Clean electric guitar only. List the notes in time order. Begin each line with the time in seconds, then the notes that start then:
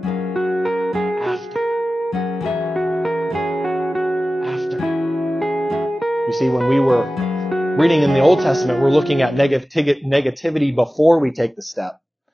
0.36 F#4
0.65 A#4
0.95 G#4
1.26 F#4
1.56 A#4
2.76 F#4
3.05 A#4
3.35 G#4
3.64 F#4
3.95 F#4
4.83 E4
5.42 G#4
6.02 A#4
6.61 B4
7.52 F#4
7.79 A#4
8.08 G#4
8.38 F#4
8.69 F4